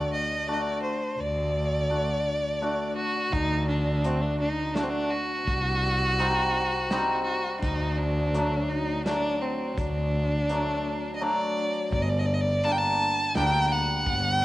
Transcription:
Already playing: D2 A3 D4 F#4 D5
0.13 D#5
0.48 A3 D4 F#4 D5
0.54 D#5
0.62 D5
0.83 C5
1.19 D2 D5
1.90 A3 D4 F#4
2.61 A3 D4 F#4
2.96 F#4
3.32 D2 D#4, kick, closed hi-hat
3.68 D4
4.04 A3 C4 D4 F#4, closed hi-hat
4.22 D4
4.40 D#4
4.74 A3 D4 F#4, snare, closed hi-hat
4.83 C4
4.90 D4
5.11 F#4
5.48 C2, kick, closed hi-hat
6.19 G3 C4 D#4, closed hi-hat
6.91 G3 C4 D#4, snare, closed hi-hat
7.24 F#4
7.61 D2 D#4, kick, closed hi-hat
7.97 D4
8.34 F#3 A3 D4, closed hi-hat
8.69 D#4
9.05 F#3 A3 D4, snare, closed hi-hat
9.41 C4
9.78 D2 D4, kick, closed hi-hat
10.49 F#3 A3 D4, closed hi-hat
11.16 D#5
11.21 F#3 A3 D4 D5
11.92 G1 D5, kick, ride
12.02 D#5
12.10 D5
12.19 D#5
12.26 D5
12.34 D#5
12.41 D5
12.64 G3 A#3 D4 A5, ride
12.72 G5
12.78 A5
13.35 D2 G3 A#3 D4 G5, snare, ride
13.72 F#5
14.06 G1, kick, ride
14.37 G5

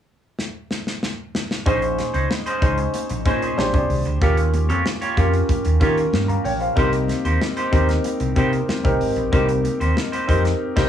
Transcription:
0.39 snare
0.71 snare
0.87 snare
1.03 snare
1.35 snare
1.51 snare
1.66 A#1 C#4 D#4 G#4 C5, kick, closed hi-hat, muted conga
1.82 muted clean electric guitar stroke, closed hi-hat
1.98 muted clean electric guitar stroke, snare, closed hi-hat, muted conga, high conga
2.14 C#2 C#4 D#4 G#4 C5, closed hi-hat
2.30 muted clean electric guitar stroke, snare, muted conga
2.46 C#4 D#4 G#4 C5, closed hi-hat
2.61 C#2 C#4 D#4 G#4 C5, kick, closed hi-hat, muted conga
2.78 closed hi-hat
2.94 muted clean electric guitar stroke, closed hi-hat, muted conga, high conga
3.09 A#1, muted clean electric guitar stroke, closed hi-hat
3.25 A#2 C#4 D#4 G#4 C5, kick, closed hi-hat
3.42 C#4 D#4 G#4 C5, closed hi-hat
3.57 A#1 D4 G4 G#4 C5, muted clean electric guitar stroke, snare, muted conga, high conga
3.73 C2 D4 G4 G#4 C5, muted clean electric guitar stroke, kick, closed hi-hat, high conga, low conga
3.90 C2, open hi-hat, high conga, low conga
4.05 D2, muted clean electric guitar stroke, closed hi-hat
4.21 D#2 A#3 C#4 F4 G4 A#4 C#5, kick, closed hi-hat, muted conga
4.37 muted clean electric guitar stroke, closed hi-hat
4.54 muted clean electric guitar stroke, closed hi-hat, muted conga, high conga
4.69 F2 A#3 F4 G4 C#5, closed hi-hat
4.86 muted clean electric guitar stroke, snare
5.01 A#3 F4 G4 C#5, closed hi-hat
5.17 F2 A#3 C#4 F4 G4 A#4 C#5, kick, closed hi-hat, muted conga
5.33 muted clean electric guitar stroke, closed hi-hat
5.49 muted clean electric guitar stroke, kick, closed hi-hat, muted conga, high conga
5.65 D#2, muted clean electric guitar stroke, closed hi-hat
5.80 D#3 A#3 C#4 F4 G4 A#4 C#5, kick, closed hi-hat, muted conga
5.97 muted clean electric guitar stroke, closed hi-hat
6.13 G2, muted clean electric guitar stroke, snare, muted conga, high conga
6.28 F5 A#5, muted clean electric guitar stroke, closed hi-hat, high conga, low conga
6.45 A#1 C#5 G5, open hi-hat, muted conga, high conga, low conga
6.60 C5 F5, muted clean electric guitar stroke, closed hi-hat
6.76 C2 A#3 C4 D#4 G4 A#4 C5, kick, closed hi-hat, muted conga
6.93 muted clean electric guitar stroke, closed hi-hat
7.08 muted clean electric guitar stroke, snare, closed hi-hat, muted conga, high conga
7.25 D#2 A#3 D#4 G4 C5, closed hi-hat
7.41 muted clean electric guitar stroke, snare
7.57 A#3 D#4 G4 C5, closed hi-hat
7.72 D#2 A#3 C4 D#4 G4 A#4 C5, kick, closed hi-hat
7.89 muted clean electric guitar stroke, snare, closed hi-hat
8.04 muted clean electric guitar stroke, closed hi-hat, high conga
8.20 C2, muted clean electric guitar stroke, closed hi-hat
8.36 C3 A#3 C4 D#4 G4 A#4 C5, kick, closed hi-hat
8.53 muted clean electric guitar stroke, closed hi-hat
8.68 muted clean electric guitar stroke, snare, high conga
8.84 C2 C4 D#4 G4 A#4, muted clean electric guitar stroke, kick, closed hi-hat, high conga, low conga
9.00 G#1, open hi-hat, high conga, low conga
9.16 A#1, muted clean electric guitar stroke, closed hi-hat
9.32 C2 A#3 C4 D#4 G4 A#4 C5, kick, closed hi-hat, muted conga
9.48 muted clean electric guitar stroke, closed hi-hat
9.64 muted clean electric guitar stroke, closed hi-hat, muted conga, high conga
9.80 D#2 A#3 D#4 G4 C5, closed hi-hat
9.96 muted clean electric guitar stroke, snare, muted conga
10.12 A#3 D#4 G4 C5, closed hi-hat
10.28 F2 A#3 C4 D#4 G4 A#4 C5, kick, closed hi-hat
10.44 muted clean electric guitar stroke, snare, closed hi-hat
10.76 C2 A#3 C4 D#4 G4 A#4 C5, kick, snare, crash

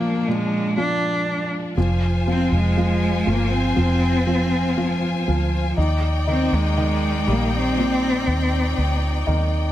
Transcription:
Already playing: A#2 F3 G#3 A#3 D4
0.28 A#2 G#3
0.77 F3 D4
1.76 F1 F3 F4 C5 G#5
2.28 F3 C4
2.52 F1 G#3
2.77 F3
3.27 G1 F3 A#3
3.54 C4
3.76 F1 F3
4.27 F3
4.78 F3
5.28 D2 F3
5.77 D#2 D#4 D5 G5
6.27 D#3 C4
6.52 D#2 G#3
6.77 D#3
7.27 A#1 G3 A#3
7.56 C4
7.77 A#2
8.27 D#2
8.78 D2
9.27 D#2 D#3

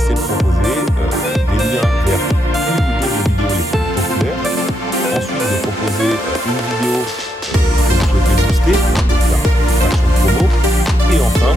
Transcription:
Already playing: D3 A#3 D4 F4 A#4, riser
0.16 open hi-hat
0.28 D4 F4 C5
0.40 kick
0.64 D5, open hi-hat
0.76 D4 F4 A#4 D5
0.88 D4 F4 A#4, kick
1.11 D4 F4 G4, open hi-hat
1.23 C5
1.35 kick
1.47 D4 F4 D5
1.59 C5, open hi-hat
1.83 D4 F4 A#4 D5, kick
2.07 open hi-hat
2.19 D4 F4 C5
2.30 kick
2.54 F5, open hi-hat
2.66 D4 F4 A#4
2.78 D4 F4 A#4, kick
3.02 D4 F4 G4, open hi-hat
3.26 kick
3.38 D4 F4 D5
3.49 open hi-hat
3.73 C3 A3 C4 F4 A4, kick
3.97 open hi-hat
4.09 C4 F4 C5
4.21 kick
4.45 D5, open hi-hat
4.57 C4 F4 A4 D5
4.68 C4 F4 A4, kick
4.92 C4 F4 G4, open hi-hat
5.04 C5
5.16 kick
5.28 C4 F4 D5
5.40 C5, open hi-hat
5.64 C4 F4 A4, kick
5.88 kick, open hi-hat
6.00 C4 F4 C5 D5
6.11 kick
6.35 kick, open hi-hat
6.47 C4 F4 A4
6.59 C4 F4 A4, kick
6.71 A4, kick
6.83 kick, open hi-hat
6.95 kick
7.07 snare
7.19 snare
7.42 snare
7.54 D3 F3 A#3 D4 F4 A#4, kick, crash, sub drop
7.78 A#1, open hi-hat
7.90 D4 F4 C5
8.02 kick, clap
8.26 A#1, open hi-hat
8.38 D4 F4 A#4
8.49 D4 F4 A#4, kick
8.73 A#1 D4 F4 G4, open hi-hat
8.97 kick, clap
9.09 D4 F4 D5
9.21 A#1, open hi-hat
9.45 D4 F4 A#4, kick
9.69 A#1, open hi-hat
9.80 D4 F4 C5
9.92 kick, clap
10.16 A#1, open hi-hat
10.28 D4 F4 A#4
10.40 D4 F4 A#4, kick
10.52 clap
10.64 A#1 D4 F4 G4, open hi-hat
10.88 kick, clap
10.99 D4 F4 D5
11.11 A#1, open hi-hat
11.35 C3 A3 C4 F4 A4, kick

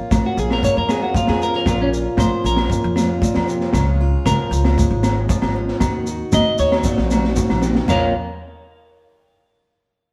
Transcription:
Already playing: A#3 C#4 F4
0.11 A#1, kick, snare, high conga, low agogo, shekere
0.26 F#4
0.37 A#1 C#4 G#4, shekere
0.51 A#4, snare, low agogo
0.63 F2 A#3 C#5, kick, muted conga, high conga, shekere
0.77 F2 A#4
0.89 F4 G#4, snare, muted conga, low agogo, shekere
1.03 F#4
1.14 F3 F4, kick, snare, high conga, shekere
1.27 F2 G#4, snare, low agogo
1.41 C#4 A#4, shekere
1.53 A#4, snare
1.66 A#1 A#2 A#3 C#4 F4, kick, snare, muted conga, low agogo, shekere
1.82 C#4
1.94 F4, shekere
2.17 A#1 F3 C5, kick, snare, high conga, low agogo, shekere
2.44 A#1 C#4 A#4, muted conga, shekere
2.57 snare, low agogo
2.70 F2 A#3, kick, muted conga, shekere
2.84 F2
2.96 F4, snare, muted conga, high conga, low conga, low agogo, shekere
3.22 A#2, kick, high conga, shekere
3.34 F2, snare, low agogo
3.48 C3, shekere
3.61 snare
3.73 C#2 C#3 G#3 C#4, kick, snare, low agogo, shekere
3.77 F4
4.01 F4
4.26 C#2 F3 A#4, kick, snare, high conga, low agogo, shekere
4.51 C#2 C#4, muted conga, shekere
4.65 snare, low agogo
4.78 G#2 G#3, kick, muted conga, high conga, shekere
4.91 G#1
5.03 snare, muted conga, low agogo, shekere
5.29 F3, kick, snare, high conga, shekere
5.42 G#1, snare, low agogo
5.56 C#4
5.68 snare
5.80 D#2 D#3 D#4 F#4, kick, snare, low agogo, shekere
6.07 F#4, shekere
6.32 D#2 D#5, kick, snare, high conga, low agogo, shekere
6.58 D#2 F#4 C#5, muted conga, shekere
6.72 snare, low agogo
6.83 A#2 D#4, kick, snare, shekere
6.98 A#1, snare
7.11 F#4, snare, muted conga, high conga, low conga, low agogo, shekere
7.24 snare
7.36 C#3, kick, snare, high conga, shekere
7.50 A#1, snare, high conga, low agogo
7.62 C3, snare, low conga, shekere
7.75 snare, low conga
7.88 A#1 A#2 A#3 C#4 F4 A#4 C#5 F5, muted steel-string acoustic guitar stroke, snare, floor tom, crash, muted conga, low agogo, shekere

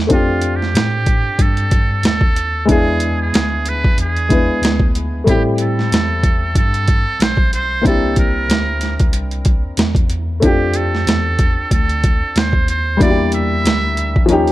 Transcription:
0.07 F2 A3 C4 D4, kick, closed hi-hat
0.12 F4 G4
0.42 closed hi-hat
0.56 G4
0.62 snare
0.74 A2, snare, closed hi-hat
1.06 kick, closed hi-hat
1.39 G2 A4, kick, closed hi-hat
1.57 closed hi-hat
1.71 kick, closed hi-hat
2.03 D#2 A4, snare, closed hi-hat
2.21 kick
2.36 closed hi-hat
2.65 E2 G#3 B3 D4, kick, closed hi-hat
2.70 E4 G#4
3.00 closed hi-hat
3.22 G#4
3.33 D2, snare, closed hi-hat
3.66 B4, closed hi-hat
3.84 kick
3.98 E2 G#4, closed hi-hat
4.17 closed hi-hat
4.29 G#3 B3 D4 E4 B4, kick, closed hi-hat
4.49 D2
4.62 D2, snare, closed hi-hat
4.80 kick
4.95 closed hi-hat
5.24 A2 G3 A3 C4, kick, closed hi-hat
5.29 E4 G4
5.58 A4, closed hi-hat
5.79 snare
5.92 E2, snare, closed hi-hat
6.23 kick, closed hi-hat
6.55 G2 A4, kick, closed hi-hat
6.74 closed hi-hat
6.88 kick, closed hi-hat
7.07 B1
7.20 B1 C5, snare, closed hi-hat
7.37 kick
7.53 C5, closed hi-hat
7.82 C2 A#3 C4 D4, kick
7.86 E4 G4 A4, closed hi-hat
8.16 A#4, kick, closed hi-hat
8.49 D2, snare, closed hi-hat
8.81 snare, closed hi-hat
9.00 kick, closed hi-hat
9.13 C2, closed hi-hat
9.31 closed hi-hat
9.45 kick, closed hi-hat
9.65 E2
9.77 E2, snare, closed hi-hat
9.95 kick, closed hi-hat
10.10 closed hi-hat
10.40 F2 A3 C4 D4, kick, closed hi-hat
10.44 F4 G4
10.74 A4, closed hi-hat
10.95 snare
11.07 E2, snare, closed hi-hat
11.39 kick, closed hi-hat
11.58 D2
11.71 D2 A4, kick, closed hi-hat
11.89 closed hi-hat
12.04 kick, closed hi-hat
12.22 D#2
12.36 D#2 C5, snare, closed hi-hat
12.53 kick
12.68 C5, closed hi-hat
12.97 E2 G3 A#3 D4, kick, closed hi-hat
13.02 E4 F#4 D5
13.10 G4
13.32 E5, closed hi-hat
13.65 D2, snare, closed hi-hat
13.97 closed hi-hat
14.16 D#2, kick
14.26 D#2 F3 A#3 C#4, closed hi-hat
14.31 D#4 G4
14.47 closed hi-hat

